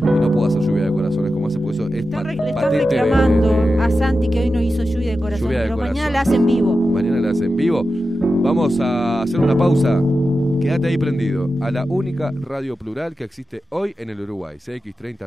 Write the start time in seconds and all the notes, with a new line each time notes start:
0.02 D#3 G#3 C#4 F#4
0.07 B4
2.39 D#5
2.63 C#5
2.80 B4
3.01 A4
3.13 C#2 F3 A#3 D#4
3.17 G#4 C5
6.26 F#3 A#3 C#4 E4
6.31 G#4
8.21 F#3 A#3 C#4 E4 F#4
9.38 C#3 F#3 B3
9.42 E4 A4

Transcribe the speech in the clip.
Y no puedo hacer lluvia de corazones como hace, porque eso es Están le están patente reclamando de- de- a Santi que hoy no hizo lluvia de Lluvia de pero mañana corazones. la hacen vivo. Mañana la hacen vivo. Vamos a hacer una pausa. Quédate ahí prendido a la única radio plural que existe hoy en el Uruguay, CX30